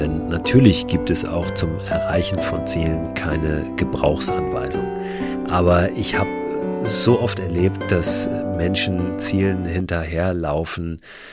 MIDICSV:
0, 0, Header, 1, 2, 480
1, 0, Start_track
1, 0, Key_signature, 1, "major"
1, 0, Tempo, 953895
1, 712, Time_signature, 3, 2, 24, 8
1, 4066, Tempo, 913242
1, 4972, End_track
2, 0, Start_track
2, 0, Title_t, "Nylon-string guitar"
2, 0, Program_c, 0, 24
2, 0, Note_on_c, 0, 43, 67
2, 0, Note_on_c, 0, 50, 57
2, 0, Note_on_c, 0, 59, 51
2, 0, Note_on_c, 0, 62, 61
2, 0, Note_on_c, 0, 69, 96
2, 199, Note_off_c, 0, 69, 0
2, 217, Note_off_c, 0, 59, 0
2, 222, Note_off_c, 0, 50, 0
2, 223, Note_on_c, 0, 59, 54
2, 224, Note_off_c, 0, 62, 0
2, 224, Note_on_c, 0, 71, 95
2, 230, Note_on_c, 0, 62, 61
2, 466, Note_on_c, 0, 50, 54
2, 687, Note_off_c, 0, 43, 0
2, 690, Note_off_c, 0, 59, 0
2, 691, Note_off_c, 0, 71, 0
2, 694, Note_off_c, 0, 62, 0
2, 711, Note_off_c, 0, 50, 0
2, 715, Note_on_c, 0, 43, 67
2, 715, Note_on_c, 0, 72, 88
2, 946, Note_off_c, 0, 72, 0
2, 961, Note_on_c, 0, 55, 55
2, 962, Note_on_c, 0, 76, 104
2, 1070, Note_off_c, 0, 76, 0
2, 1072, Note_on_c, 0, 74, 88
2, 1189, Note_off_c, 0, 74, 0
2, 1192, Note_on_c, 0, 60, 53
2, 1195, Note_on_c, 0, 64, 60
2, 1196, Note_on_c, 0, 76, 87
2, 1420, Note_off_c, 0, 60, 0
2, 1426, Note_on_c, 0, 60, 52
2, 1660, Note_off_c, 0, 64, 0
2, 1661, Note_off_c, 0, 55, 0
2, 1661, Note_off_c, 0, 60, 0
2, 1667, Note_on_c, 0, 60, 54
2, 1668, Note_on_c, 0, 64, 61
2, 1879, Note_off_c, 0, 76, 0
2, 1909, Note_on_c, 0, 55, 55
2, 2123, Note_off_c, 0, 43, 0
2, 2126, Note_off_c, 0, 60, 0
2, 2126, Note_off_c, 0, 64, 0
2, 2147, Note_off_c, 0, 55, 0
2, 2150, Note_on_c, 0, 42, 67
2, 2152, Note_on_c, 0, 66, 86
2, 2377, Note_off_c, 0, 66, 0
2, 2386, Note_on_c, 0, 67, 96
2, 2389, Note_on_c, 0, 54, 55
2, 2617, Note_on_c, 0, 60, 59
2, 2623, Note_on_c, 0, 62, 64
2, 2846, Note_off_c, 0, 60, 0
2, 2852, Note_on_c, 0, 60, 61
2, 3075, Note_off_c, 0, 67, 0
2, 3083, Note_off_c, 0, 60, 0
2, 3084, Note_off_c, 0, 62, 0
2, 3087, Note_on_c, 0, 69, 100
2, 3089, Note_on_c, 0, 60, 55
2, 3091, Note_on_c, 0, 62, 65
2, 3097, Note_off_c, 0, 54, 0
2, 3329, Note_on_c, 0, 54, 57
2, 3436, Note_off_c, 0, 69, 0
2, 3446, Note_on_c, 0, 72, 99
2, 3554, Note_off_c, 0, 60, 0
2, 3554, Note_off_c, 0, 62, 0
2, 3560, Note_off_c, 0, 42, 0
2, 3560, Note_off_c, 0, 72, 0
2, 3562, Note_on_c, 0, 71, 95
2, 3565, Note_on_c, 0, 43, 68
2, 3574, Note_off_c, 0, 54, 0
2, 3814, Note_on_c, 0, 50, 65
2, 3923, Note_off_c, 0, 71, 0
2, 3929, Note_on_c, 0, 72, 100
2, 4055, Note_off_c, 0, 72, 0
2, 4058, Note_on_c, 0, 59, 58
2, 4058, Note_on_c, 0, 74, 93
2, 4062, Note_on_c, 0, 62, 66
2, 4299, Note_off_c, 0, 59, 0
2, 4305, Note_on_c, 0, 59, 61
2, 4534, Note_off_c, 0, 59, 0
2, 4535, Note_off_c, 0, 62, 0
2, 4541, Note_off_c, 0, 50, 0
2, 4541, Note_on_c, 0, 62, 64
2, 4542, Note_on_c, 0, 59, 59
2, 4760, Note_off_c, 0, 74, 0
2, 4776, Note_on_c, 0, 50, 61
2, 4972, Note_off_c, 0, 43, 0
2, 4972, Note_off_c, 0, 50, 0
2, 4972, Note_off_c, 0, 59, 0
2, 4972, Note_off_c, 0, 62, 0
2, 4972, End_track
0, 0, End_of_file